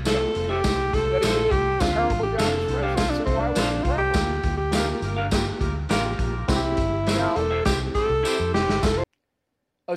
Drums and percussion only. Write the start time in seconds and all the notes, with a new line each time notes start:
0.05 snare, closed hi-hat, tambourine
0.35 closed hi-hat
0.64 kick, snare, closed hi-hat, tambourine
0.93 kick, snare, closed hi-hat
1.22 snare, closed hi-hat, tambourine
1.51 kick, closed hi-hat
1.80 kick, snare, closed hi-hat, tambourine
2.10 kick, closed hi-hat
2.39 snare, closed hi-hat, tambourine
2.68 closed hi-hat
2.97 kick, snare, closed hi-hat, tambourine
3.27 kick, closed hi-hat
3.55 snare, closed hi-hat, tambourine
3.85 kick, closed hi-hat
4.14 kick, snare, closed hi-hat, tambourine
4.43 kick, closed hi-hat
4.72 snare, closed hi-hat, tambourine
5.02 closed hi-hat
5.31 kick, snare, closed hi-hat, tambourine
5.61 kick, closed hi-hat
5.89 snare, closed hi-hat, tambourine
6.19 kick, closed hi-hat
6.48 kick, snare, closed hi-hat, tambourine
6.77 kick, closed hi-hat
7.07 snare, closed hi-hat, tambourine
7.36 closed hi-hat
7.65 kick, snare, closed hi-hat, tambourine
7.95 kick, snare, closed hi-hat
8.25 tambourine
8.54 snare
8.69 snare
8.83 kick, snare, closed hi-hat, tambourine